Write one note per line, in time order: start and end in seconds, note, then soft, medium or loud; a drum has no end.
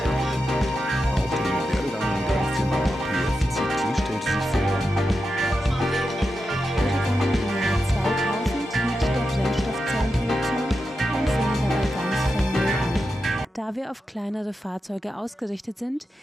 0.00 0.30 A#3 medium
0.00 4.49 A#5 medium
0.05 0.26 C2 loud
0.05 0.36 D#3 medium
0.05 0.36 A#3 medium
0.05 0.36 C4 medium
0.05 0.31 D#4 medium
0.05 4.50 D#4 medium
0.05 0.31 G4 loud
0.05 0.37 G4 medium
0.05 4.50 C5 medium
0.05 13.45 G5 medium
0.05 kick loud
0.05 closed hi-hat medium
0.20 closed hi-hat soft
0.32 0.54 C2 medium
0.32 muted clean electric guitar stroke soft
0.32 closed hi-hat medium
0.48 1.09 D#3 medium
0.48 1.09 A#3 medium
0.48 0.60 A#3 medium
0.48 1.09 C4 medium
0.48 0.60 D#4 medium
0.48 0.60 G4 medium
0.48 1.10 G4 medium
0.48 closed hi-hat soft
0.61 kick loud
0.61 snare loud
0.76 0.87 A#3 medium
0.76 0.88 D#4 medium
0.76 0.89 G4 medium
0.76 closed hi-hat soft
0.88 1.10 C2 medium
0.88 1.08 A#3 medium
0.88 1.03 D#4 medium
0.88 1.03 G4 medium
0.88 open hi-hat medium
1.04 muted clean electric guitar stroke medium
1.04 kick medium
1.04 closed hi-hat soft
1.17 1.38 A#1 medium
1.17 muted clean electric guitar stroke soft
1.17 kick loud
1.17 closed hi-hat medium
1.31 2.03 D#3 medium
1.31 2.03 A#3 medium
1.31 1.44 A#3 soft
1.31 2.03 C4 medium
1.31 1.45 D#4 medium
1.31 1.45 G4 medium
1.31 2.03 G4 loud
1.31 closed hi-hat soft
1.45 1.64 A#3 medium
1.45 1.60 D#4 medium
1.45 1.59 G4 medium
1.45 closed hi-hat medium
1.60 muted clean electric guitar stroke soft
1.60 closed hi-hat soft
1.73 muted clean electric guitar stroke soft
1.73 kick loud
1.73 snare loud
1.87 muted clean electric guitar stroke soft
1.87 closed hi-hat soft
2.01 2.22 A#1 medium
2.01 2.16 A#3 medium
2.01 2.15 D#4 medium
2.01 2.15 G4 medium
2.01 closed hi-hat medium
2.16 2.28 A#3 soft
2.16 2.28 D#4 medium
2.16 2.29 G4 medium
2.16 closed hi-hat soft
2.28 2.50 C2 medium
2.28 2.60 D#3 medium
2.28 2.40 A3 medium
2.28 2.60 A#3 medium
2.28 2.60 C4 medium
2.28 2.40 D4 medium
2.28 2.41 F#4 medium
2.28 2.61 G4 medium
2.28 kick loud
2.28 closed hi-hat medium
2.40 2.55 A#3 medium
2.40 2.55 D#4 medium
2.40 2.56 G4 medium
2.40 closed hi-hat soft
2.56 2.78 C2 medium
2.56 muted clean electric guitar stroke soft
2.56 closed hi-hat medium
2.71 3.33 D#3 medium
2.71 3.33 A#3 medium
2.71 2.85 A#3 medium
2.71 3.33 C4 medium
2.71 2.85 D#4 medium
2.71 2.86 G4 medium
2.71 3.34 G4 medium
2.71 closed hi-hat soft
2.86 muted clean electric guitar stroke soft
2.86 kick loud
2.86 snare loud
3.00 3.12 A#3 soft
3.00 3.13 D#4 medium
3.00 3.13 G4 medium
3.00 closed hi-hat soft
3.13 3.35 C2 medium
3.13 3.33 A#3 medium
3.13 3.28 D#4 medium
3.13 3.27 G4 medium
3.13 open hi-hat medium
3.28 muted clean electric guitar stroke soft
3.28 kick medium
3.28 snare soft
3.28 closed hi-hat soft
3.41 3.62 A#1 medium
3.41 muted clean electric guitar stroke soft
3.41 kick loud
3.41 closed hi-hat medium
3.55 4.27 D#3 medium
3.55 4.27 A#3 medium
3.55 3.69 A#3 medium
3.55 4.27 C4 medium
3.55 3.69 D#4 medium
3.55 3.70 G4 medium
3.55 4.28 G4 loud
3.55 closed hi-hat soft
3.70 3.89 A#3 medium
3.70 3.85 D#4 medium
3.70 3.84 G4 medium
3.70 3.96 G5 medium
3.70 closed hi-hat medium
3.85 muted clean electric guitar stroke soft
3.85 closed hi-hat soft
3.98 4.24 D#5 medium
3.98 muted clean electric guitar stroke soft
3.98 kick loud
3.98 snare loud
4.12 muted clean electric guitar stroke soft
4.12 closed hi-hat soft
4.26 4.53 F1 medium
4.26 4.41 A#3 medium
4.26 4.40 D#4 medium
4.26 4.39 G4 medium
4.26 4.52 A#4 medium
4.26 closed hi-hat medium
4.40 4.52 A#3 medium
4.40 4.54 D#4 medium
4.40 4.53 G4 medium
4.40 closed hi-hat soft
4.53 4.74 G1 medium
4.53 4.84 F3 medium
4.53 4.79 A#3 medium
4.53 4.84 A#3 medium
4.53 4.85 D4 medium
4.53 4.80 F4 medium
4.53 8.99 F4 medium
4.53 4.80 G4 medium
4.53 4.85 G4 medium
4.53 8.99 D5 medium
4.53 11.23 F5 medium
4.53 kick loud
4.53 closed hi-hat medium
4.68 closed hi-hat soft
4.81 5.02 G1 loud
4.81 muted clean electric guitar stroke soft
4.81 closed hi-hat medium
4.96 5.58 F3 medium
4.96 5.58 A#3 medium
4.96 5.08 A#3 soft
4.96 5.58 D4 medium
4.96 5.08 F4 medium
4.96 5.09 G4 medium
4.96 5.58 G4 medium
4.96 closed hi-hat soft
5.09 muted clean electric guitar stroke soft
5.09 kick loud
5.09 snare loud
5.23 5.36 A#3 soft
5.23 5.36 F4 medium
5.23 5.37 G4 medium
5.23 closed hi-hat soft
5.37 5.58 G1 medium
5.37 5.56 A#3 medium
5.37 5.52 F4 medium
5.37 5.51 G4 medium
5.37 open hi-hat medium
5.52 muted clean electric guitar stroke soft
5.52 kick medium
5.52 closed hi-hat soft
5.65 5.86 F1 loud
5.65 muted clean electric guitar stroke soft
5.65 kick loud
5.65 closed hi-hat medium
5.80 6.51 F3 medium
5.80 5.92 A#3 medium
5.80 6.52 A#3 medium
5.80 6.52 D4 medium
5.80 5.92 F4 medium
5.80 5.93 G4 medium
5.80 6.52 G4 loud
5.80 closed hi-hat soft
5.93 6.12 A#3 medium
5.93 6.07 F4 medium
5.93 6.06 G4 medium
5.93 closed hi-hat medium
6.07 muted clean electric guitar stroke soft
6.07 closed hi-hat soft
6.21 muted clean electric guitar stroke soft
6.21 kick loud
6.21 snare loud
6.36 muted clean electric guitar stroke soft
6.36 closed hi-hat soft
6.49 6.71 F1 medium
6.49 6.64 A#3 medium
6.49 6.63 F4 medium
6.49 6.62 G4 medium
6.49 closed hi-hat medium
6.63 6.76 A#3 soft
6.63 6.76 F4 medium
6.63 6.77 G4 medium
6.63 closed hi-hat soft
6.77 6.99 G1 loud
6.77 7.08 F3 medium
6.77 7.03 A#3 medium
6.77 7.09 A#3 medium
6.77 7.09 D4 medium
6.77 7.04 F4 medium
6.77 7.04 G4 medium
6.77 7.09 G4 medium
6.77 kick loud
6.77 closed hi-hat medium
6.92 closed hi-hat soft
7.05 7.26 G1 loud
7.05 muted clean electric guitar stroke soft
7.05 closed hi-hat medium
7.20 7.81 F3 medium
7.20 7.82 A#3 medium
7.20 7.32 A#3 medium
7.20 7.82 D4 medium
7.20 7.33 F4 medium
7.20 7.33 G4 medium
7.20 7.82 G4 medium
7.20 closed hi-hat soft
7.33 muted clean electric guitar stroke soft
7.33 kick loud
7.33 snare loud
7.48 7.60 A#3 medium
7.48 7.61 F4 medium
7.48 7.61 G4 medium
7.48 closed hi-hat soft
7.61 7.82 G1 medium
7.61 7.81 A#3 medium
7.61 7.76 F4 medium
7.61 7.75 G4 medium
7.61 open hi-hat medium
7.76 muted clean electric guitar stroke soft
7.76 kick medium
7.76 snare soft
7.76 closed hi-hat soft
7.89 8.10 F1 medium
7.89 muted clean electric guitar stroke soft
7.89 kick loud
7.89 closed hi-hat medium
8.04 8.75 F3 medium
8.04 8.76 A#3 medium
8.04 8.16 A#3 medium
8.04 8.76 D4 medium
8.04 8.17 F4 medium
8.04 8.18 G4 medium
8.04 8.76 A4 loud
8.04 closed hi-hat soft
8.17 8.37 A#3 medium
8.17 8.32 F4 medium
8.17 8.31 G4 medium
8.17 closed hi-hat medium
8.32 muted clean electric guitar stroke soft
8.32 closed hi-hat soft
8.45 muted clean electric guitar stroke soft
8.45 kick loud
8.45 snare loud
8.60 muted clean electric guitar stroke soft
8.60 closed hi-hat soft
8.73 9.02 A#1 medium
8.73 8.89 A#3 medium
8.73 8.88 F4 medium
8.73 8.87 G4 medium
8.73 closed hi-hat medium
8.88 9.01 A#3 medium
8.88 9.02 F4 medium
8.88 9.02 G4 medium
8.88 closed hi-hat soft
9.01 9.23 C2 loud
9.01 9.32 D#3 medium
9.01 9.33 A#3 medium
9.01 9.28 A#3 medium
9.01 9.33 C4 medium
9.01 13.45 D#4 medium
9.01 9.28 D#4 medium
9.01 9.33 G4 medium
9.01 9.29 G4 medium
9.01 13.45 C5 medium
9.01 kick loud
9.01 closed hi-hat medium
9.16 closed hi-hat soft
9.29 9.51 C2 medium
9.29 muted clean electric guitar stroke soft
9.29 closed hi-hat medium
9.44 9.50 D3 medium
9.44 10.06 A#3 medium
9.44 9.57 A#3 soft
9.44 10.06 C4 medium
9.44 9.58 D#4 medium
9.44 9.58 G4 medium
9.44 10.06 G4 medium
9.44 closed hi-hat soft
9.50 10.09 D#3 medium
9.58 muted clean electric guitar stroke soft
9.58 kick loud
9.58 snare loud
9.73 9.85 A#3 soft
9.73 9.86 D#4 medium
9.73 9.86 G4 medium
9.73 closed hi-hat soft
9.86 10.07 C2 medium
9.86 10.05 A#3 medium
9.86 10.01 D#4 medium
9.86 10.01 G4 medium
9.86 open hi-hat medium
10.01 muted clean electric guitar stroke soft
10.01 kick medium
10.01 snare soft
10.01 closed hi-hat soft
10.14 10.35 A#1 loud
10.14 muted clean electric guitar stroke soft
10.14 kick loud
10.14 closed hi-hat medium
10.28 11.00 D#3 medium
10.28 11.00 A#3 medium
10.28 10.42 A#3 medium
10.28 11.00 C4 medium
10.28 10.42 D#4 medium
10.28 10.43 G4 medium
10.28 11.00 G4 loud
10.28 closed hi-hat soft
10.42 10.62 A#3 medium
10.42 10.58 D#4 medium
10.42 10.57 G4 medium
10.42 closed hi-hat medium
10.58 muted clean electric guitar stroke soft
10.58 closed hi-hat soft
10.71 muted clean electric guitar stroke soft
10.71 kick loud
10.71 snare loud
10.85 muted clean electric guitar stroke soft
10.85 closed hi-hat soft
10.98 11.20 A#1 medium
10.98 11.14 A#3 medium
10.98 11.13 D#4 medium
10.98 11.13 G4 medium
10.98 closed hi-hat medium
11.13 11.26 A#3 soft
11.13 11.26 D#4 medium
11.13 11.26 G4 medium
11.13 closed hi-hat soft
11.26 11.48 C2 loud
11.26 11.57 D#3 medium
11.26 11.57 A#3 medium
11.26 11.53 A#3 medium
11.26 11.58 C4 medium
11.26 11.53 D#4 medium
11.26 11.58 G4 medium
11.26 11.53 G4 medium
11.26 13.45 A5 medium
11.26 kick loud
11.26 closed hi-hat medium
11.41 closed hi-hat medium
11.54 11.76 C2 medium
11.54 muted clean electric guitar stroke soft
11.54 closed hi-hat medium
11.69 12.30 D#3 medium
11.69 12.31 A#3 medium
11.69 11.82 A#3 soft
11.69 12.31 C4 medium
11.69 11.83 D#4 medium
11.69 11.83 G4 medium
11.69 12.31 G4 medium
11.69 closed hi-hat soft
11.83 kick loud
11.83 snare loud
11.98 12.10 A#3 soft
11.98 12.11 D#4 medium
11.98 12.12 G4 medium
11.98 closed hi-hat soft
12.11 12.32 C2 medium
12.11 12.30 A#3 medium
12.11 12.26 D#4 medium
12.11 12.25 G4 medium
12.11 open hi-hat medium
12.26 muted clean electric guitar stroke soft
12.26 kick medium
12.26 snare soft
12.26 closed hi-hat soft
12.39 muted clean electric guitar stroke soft
12.39 kick loud
12.39 closed hi-hat medium
12.53 12.64 A#1 medium
12.53 13.25 D#3 medium
12.53 13.25 A#3 medium
12.53 12.66 A#3 medium
12.53 13.25 C4 medium
12.53 12.67 D#4 medium
12.53 12.68 G4 medium
12.53 13.25 G4 loud
12.53 closed hi-hat soft
12.67 12.79 C2 medium
12.67 12.88 A#3 medium
12.67 12.82 D#4 medium
12.67 12.82 G4 medium
12.67 closed hi-hat medium
12.83 12.93 A#1 medium
12.83 muted clean electric guitar stroke soft
12.83 closed hi-hat soft
12.95 13.06 G1 medium
12.95 muted clean electric guitar stroke soft
12.95 kick loud
12.95 snare loud
13.09 muted clean electric guitar stroke soft
13.09 closed hi-hat soft
13.23 13.35 A#1 medium
13.23 13.39 A#3 medium
13.23 13.38 D#4 medium
13.23 13.38 G4 medium
13.23 closed hi-hat medium
13.38 13.45 C2 medium
13.38 13.45 A#3 soft
13.38 13.45 D#4 medium
13.38 13.45 G4 medium
13.38 closed hi-hat soft